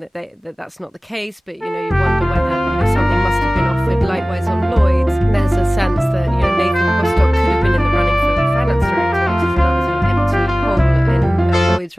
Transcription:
1.61 1.92 A4 medium
1.91 2.33 F1 medium
1.91 2.20 G4 medium
2.05 2.18 A3 medium
2.05 2.18 A4 medium
2.05 2.18 A5 medium
2.21 2.33 F3 medium
2.21 2.49 F4 medium
2.21 2.34 F4 medium
2.21 2.34 F5 medium
2.35 2.78 D2 medium
2.35 2.61 C4 medium
2.35 2.61 C5 medium
2.35 2.61 C6 medium
2.50 2.83 F4 medium
2.67 2.91 F3 medium
2.67 2.91 F4 medium
2.67 2.91 F5 medium
2.81 3.50 G1 medium
2.81 2.97 A4 loud
2.96 3.09 D4 medium
2.96 3.86 A#4 loud
2.96 3.09 D5 medium
2.96 3.09 D6 medium
3.11 3.36 F3 medium
3.11 3.36 F4 medium
3.11 3.36 F5 medium
3.42 3.54 D4 medium
3.42 3.54 D5 medium
3.42 3.54 D6 medium
3.56 3.98 C2 medium
3.56 3.81 E4 medium
3.56 3.81 E5 medium
3.56 3.81 E6 medium
3.86 3.99 A#3 medium
3.86 3.99 A#4 medium
3.86 3.99 A#5 medium
4.01 4.71 F2 medium
4.01 4.14 G3 medium
4.01 4.14 G4 medium
4.01 4.14 G5 medium
4.17 4.41 F3 medium
4.17 4.41 F4 medium
4.17 4.42 F5 medium
4.47 4.59 A3 medium
4.47 4.59 A4 medium
4.47 4.59 A5 medium
4.62 4.74 F3 medium
4.62 4.74 F4 medium
4.62 4.74 F5 medium
4.76 5.18 D2 loud
4.76 5.01 C4 medium
4.76 5.01 C5 medium
4.76 5.02 C6 medium
5.07 5.31 F3 medium
5.07 5.31 F4 medium
5.07 5.32 F5 medium
5.21 5.91 G1 medium
5.36 5.49 D4 medium
5.36 5.49 D5 medium
5.36 5.49 D6 medium
5.51 5.76 F3 medium
5.51 5.76 F4 medium
5.51 5.76 F5 medium
5.82 5.94 D4 medium
5.82 5.94 D5 medium
5.82 5.94 D6 medium
5.96 6.38 C2 medium
5.96 6.22 E4 medium
5.96 6.22 E5 medium
5.96 6.22 E6 medium
6.27 6.39 A#3 medium
6.27 6.39 A#4 medium
6.27 6.40 A#5 medium
6.41 7.11 F2 medium
6.41 6.54 G3 medium
6.41 6.54 G4 medium
6.41 6.70 D5 medium
6.41 6.54 G5 medium
6.57 6.82 F3 medium
6.57 6.82 F4 medium
6.57 6.82 F5 medium
6.74 7.01 C5 loud
6.87 6.99 A3 medium
6.87 7.00 A4 medium
6.87 7.00 A5 medium
7.02 7.14 F3 medium
7.02 7.15 F4 medium
7.02 7.30 A4 medium
7.02 7.15 F5 medium
7.16 7.59 D2 loud
7.16 7.42 C4 medium
7.16 7.42 C5 medium
7.16 7.42 C6 medium
7.33 7.64 A4 loud
7.47 7.71 F3 medium
7.47 7.72 F4 medium
7.47 7.72 F5 medium
7.61 8.31 G1 medium
7.61 7.77 C5 medium
7.77 7.90 D4 medium
7.77 7.90 D5 medium
7.77 8.64 D5 loud
7.77 7.90 D6 medium
7.93 8.17 F3 medium
7.93 8.17 F4 medium
7.93 8.17 F5 medium
8.22 8.35 D4 medium
8.22 8.35 D5 medium
8.22 8.35 D6 medium
8.36 8.79 C2 medium
8.36 8.62 E4 medium
8.36 8.62 E5 medium
8.36 8.62 E6 medium
8.67 8.79 A#3 medium
8.67 8.79 A#4 medium
8.67 8.80 A#5 medium
8.81 9.51 F2 medium
8.81 8.94 G3 medium
8.81 8.94 G4 medium
8.81 9.14 A#4 medium
8.81 8.94 G5 medium
8.97 9.22 F3 medium
8.97 9.22 F4 medium
8.97 9.22 F5 medium
9.12 9.29 G4 loud
9.26 9.39 A3 medium
9.26 9.57 F4 loud
9.26 9.39 A4 medium
9.26 9.40 A5 medium
9.42 9.54 F3 medium
9.42 9.55 F4 medium
9.42 9.55 F5 medium
9.56 9.99 D2 medium
9.56 9.82 C4 medium
9.56 9.99 F4 medium
9.56 9.82 C5 medium
9.56 9.82 C6 medium
9.87 10.12 F3 medium
9.87 10.12 F4 medium
9.87 10.12 F5 medium
10.02 10.72 G1 medium
10.02 10.30 F4 medium
10.17 10.29 D4 medium
10.17 10.29 D5 medium
10.17 10.30 D6 medium
10.32 10.57 F3 medium
10.32 10.57 F4 medium
10.32 10.46 G4 loud
10.32 10.57 F5 medium
10.48 10.75 F4 medium
10.62 10.75 D4 medium
10.62 10.75 D5 medium
10.62 10.75 D6 medium
10.77 11.19 C2 loud
10.77 11.02 E4 medium
10.77 11.20 E4 medium
10.77 11.02 E5 medium
10.77 11.03 E6 medium
11.07 11.20 A#3 medium
11.07 11.20 A#4 medium
11.07 11.20 A#5 medium
11.22 11.79 F2 medium
11.22 11.35 G3 medium
11.22 11.35 G4 medium
11.22 11.35 G5 medium
11.38 11.50 F3 medium
11.38 11.50 F4 medium
11.38 11.50 F5 medium
11.52 11.76 F3 medium
11.52 11.79 F4 medium
11.52 11.79 A4 loud
11.68 11.79 A3 medium
11.68 11.79 A4 medium
11.68 11.79 C5 medium

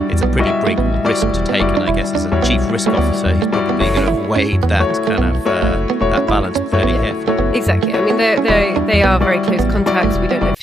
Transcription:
0.00 0.20 G3 medium
0.00 0.20 E4 medium
0.00 0.21 F#4 medium
0.00 0.21 D5 medium
0.12 0.20 E2 medium
0.23 0.44 B1 medium
0.23 0.33 B3 medium
0.39 0.90 G3 medium
0.39 0.90 E4 medium
0.39 0.91 F#4 medium
0.39 0.45 D#5 medium
0.47 0.94 E5 medium
0.47 muted clean electric guitar stroke soft
0.67 0.73 A3 medium
0.78 0.99 A1 loud
0.78 0.88 B3 medium
0.94 muted clean electric guitar stroke soft
1.05 1.49 G3 medium
1.05 1.49 E4 medium
1.05 1.50 F#4 medium
1.05 1.50 D5 loud
1.22 1.30 G1 medium
1.22 1.29 A3 medium
1.33 1.46 E1 loud
1.49 1.56 B3 medium
1.60 1.73 F#1 medium
1.60 2.12 G3 medium
1.60 2.13 E4 medium
1.60 2.13 F#4 medium
1.60 2.13 D5 medium
1.60 muted clean electric guitar stroke soft
1.77 1.84 D4 medium
1.88 2.01 E1 loud
1.88 1.98 E4 medium
2.04 muted clean electric guitar stroke soft
2.15 2.22 E2 soft
2.15 2.25 D4 medium
2.32 2.40 E2 loud
2.32 2.70 G3 medium
2.32 2.71 E4 medium
2.32 2.71 F#4 medium
2.32 2.71 C#5 medium
2.42 2.64 B1 medium
2.42 2.53 B3 medium
2.70 muted clean electric guitar stroke soft
2.86 3.38 G3 medium
2.86 2.93 A3 medium
2.86 3.38 E4 medium
2.86 3.38 F#4 medium
2.86 2.93 C#5 medium
2.94 3.11 D2 medium
2.94 3.08 B3 medium
2.94 3.42 D5 medium
3.14 muted clean electric guitar stroke soft
3.25 3.38 E2 loud
3.42 3.49 A3 medium
3.52 3.80 G3 loud
3.52 3.79 E4 medium
3.52 3.79 F#4 medium
3.52 3.81 D5 loud
3.69 3.76 B3 medium
3.80 4.14 F#1 medium
3.80 4.58 A3 medium
3.80 4.59 E4 medium
3.80 4.59 F#4 medium
3.80 4.59 C#5 medium
3.80 muted clean electric guitar stroke soft
3.97 4.04 C#4 medium
4.08 4.18 E4 medium
4.25 muted clean electric guitar stroke soft
4.36 4.43 F#2 soft
4.36 4.46 C#4 medium
4.52 4.61 F#2 loud
4.63 4.84 E2 medium
4.63 4.73 B3 medium
4.79 5.31 A3 medium
4.79 5.31 E4 medium
4.79 5.31 F#4 medium
4.79 5.31 C#5 loud
4.90 muted clean electric guitar stroke soft
5.07 5.14 A3 medium
5.18 5.39 B1 loud
5.18 5.28 B3 medium
5.35 muted clean electric guitar stroke soft
5.45 5.90 A3 medium
5.45 5.90 E4 medium
5.45 5.90 F#4 medium
5.45 5.90 C#5 loud
5.62 5.71 A1 medium
5.62 5.69 A3 medium
5.73 5.86 F#1 medium
5.90 5.96 B3 medium
6.00 6.14 E1 loud
6.00 6.53 A3 medium
6.00 6.53 E4 medium
6.00 6.53 F#4 medium
6.00 6.54 C#5 medium
6.00 muted clean electric guitar stroke soft
6.17 6.24 C#4 medium
6.28 6.41 F#1 loud
6.28 6.39 E4 medium
6.45 muted clean electric guitar stroke soft
6.55 6.63 F#2 soft
6.55 6.66 C#4 medium
6.72 6.81 F#2 medium
6.72 7.11 A3 medium
6.72 7.11 E4 medium
6.72 7.11 F#4 medium
6.72 7.11 C#5 loud
6.83 7.04 A1 medium
6.83 6.93 B3 medium
7.11 muted clean electric guitar stroke soft
7.27 7.79 A3 medium
7.27 7.34 A3 medium
7.27 7.79 E4 medium
7.27 7.79 F#4 medium
7.27 7.79 C#5 medium
7.38 7.51 F#1 medium
7.38 7.49 B3 medium
7.55 muted clean electric guitar stroke soft
7.66 7.79 F#2 loud
7.83 7.89 A3 medium
7.93 8.38 A3 medium
7.93 8.38 E4 medium
7.93 8.38 F#4 medium
7.93 8.38 C#5 loud
8.10 8.17 B3 medium
8.21 muted clean electric guitar stroke soft
8.37 8.44 C#4 medium
8.48 8.61 E1 loud
8.48 9.01 G3 medium
8.48 8.59 E4 medium
8.48 9.01 E4 medium
8.48 9.01 F#4 medium
8.48 9.01 D5 medium
8.65 muted clean electric guitar stroke soft
8.76 8.83 E2 soft
8.76 8.86 D4 medium
8.93 9.01 E2 medium
9.04 9.25 B1 medium
9.04 9.14 B3 medium
9.20 9.71 G3 medium
9.20 9.71 E4 medium
9.20 9.72 F#4 medium
9.20 9.72 D5 medium
9.31 muted clean electric guitar stroke soft
9.48 9.54 A3 medium
9.59 9.80 A1 loud
9.59 9.69 B3 medium
9.76 muted clean electric guitar stroke soft
9.86 10.30 G3 loud
9.86 10.30 E4 medium
9.86 10.31 F#4 medium
9.86 10.31 D5 loud
10.03 10.11 G1 medium
10.03 10.10 A3 medium
10.14 10.27 E1 medium
10.31 10.37 B3 medium
10.41 10.54 F#1 medium
10.41 10.55 G3 medium
10.41 10.55 E4 medium
10.41 10.55 F#4 medium
10.41 10.55 D5 medium
10.41 muted clean electric guitar stroke soft

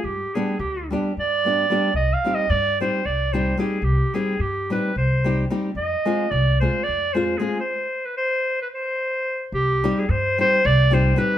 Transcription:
0.04 0.22 G2 medium
0.04 0.36 G4 medium
0.34 0.55 G3 medium
0.34 0.55 B3 medium
0.34 0.55 D4 medium
0.34 0.56 G4 medium
0.34 0.59 G#4 medium
0.59 0.93 D2 loud
0.59 0.88 G4 medium
0.91 1.11 G3 medium
0.91 1.11 B3 medium
0.91 1.12 D4 medium
0.91 1.12 G4 medium
1.17 1.64 G2 medium
1.17 1.92 D5 loud
1.45 1.64 G3 medium
1.45 1.65 B3 medium
1.45 1.65 D4 medium
1.45 1.65 G4 medium
1.70 1.89 G3 medium
1.70 1.90 B3 medium
1.70 1.90 D4 medium
1.70 1.90 G4 medium
1.94 2.12 C2 medium
1.94 2.15 D#5 loud
2.13 2.36 F5 loud
2.25 2.45 G3 medium
2.25 2.45 C4 medium
2.25 2.45 D#4 medium
2.25 2.46 G4 medium
2.35 2.52 D#5 loud
2.50 2.84 G2 loud
2.50 2.80 D5 loud
2.80 3.01 G3 soft
2.80 3.01 C4 medium
2.80 3.01 D#4 medium
2.80 3.01 G4 medium
2.80 3.07 C5 loud
3.05 3.53 C2 medium
3.05 3.34 D5 loud
3.32 3.54 G3 medium
3.32 3.54 C4 medium
3.32 3.54 D#4 medium
3.32 3.54 G4 medium
3.32 3.58 C5 medium
3.58 3.78 G3 medium
3.58 3.79 C4 medium
3.58 3.79 D#4 medium
3.58 3.79 G4 medium
3.58 3.85 G#4 medium
3.82 4.01 C2 medium
3.82 4.16 G4 medium
4.14 4.34 G3 medium
4.14 4.35 C4 medium
4.14 4.35 D#4 medium
4.14 4.35 G4 medium
4.14 4.42 G#4 medium
4.39 4.73 G2 medium
4.39 4.71 G4 loud
4.70 4.90 G3 medium
4.70 4.91 C4 medium
4.70 4.91 D#4 medium
4.70 4.91 G4 medium
4.70 4.95 B4 medium
4.96 5.43 C2 medium
4.96 5.47 C5 medium
5.24 5.44 G3 medium
5.24 5.44 C4 medium
5.24 5.45 D#4 medium
5.24 5.45 G4 medium
5.50 5.69 G3 medium
5.50 5.70 C4 medium
5.50 5.70 D#4 medium
5.50 5.70 G4 medium
5.75 5.93 F2 medium
5.75 6.33 D#5 loud
6.05 6.25 G#3 medium
6.05 6.25 C4 medium
6.05 6.25 F4 medium
6.05 6.26 G#4 medium
6.31 6.65 C2 loud
6.31 6.60 D5 loud
6.60 6.81 G#3 medium
6.60 6.81 C4 medium
6.60 6.81 F4 soft
6.60 6.82 G#4 medium
6.60 6.85 C5 loud
6.83 7.15 D5 loud
6.88 7.35 F2 medium
7.13 7.34 G#3 medium
7.13 7.34 C4 medium
7.13 7.34 F4 medium
7.13 7.35 G#4 medium
7.13 7.39 C5 loud
7.38 7.59 G#3 medium
7.38 7.59 C4 medium
7.38 7.59 F4 medium
7.38 7.60 G#4 medium
7.60 8.07 C5 medium
8.06 8.17 B4 medium
8.17 8.59 C5 loud
8.62 8.68 B4 medium
8.74 9.49 C5 medium
9.52 9.86 C2 medium
9.52 10.00 G4 loud
9.84 10.04 G3 medium
9.84 10.04 C4 medium
9.84 10.04 D#4 medium
9.84 10.04 G4 medium
9.99 10.12 G#4 medium
10.09 10.42 G2 medium
10.09 10.40 C5 loud
10.38 10.59 G3 medium
10.38 10.59 C4 medium
10.38 10.59 D#4 medium
10.38 10.60 G4 medium
10.38 10.67 C5 loud
10.65 11.12 C2 loud
10.65 10.95 D5 loud
10.91 11.11 G3 medium
10.91 11.12 C4 medium
10.91 11.12 D#4 medium
10.91 11.13 G4 medium
10.91 11.20 C5 loud
11.16 11.37 G3 medium
11.16 11.37 C4 medium
11.16 11.37 D#4 medium
11.16 11.37 G4 medium
11.16 11.38 B4 loud

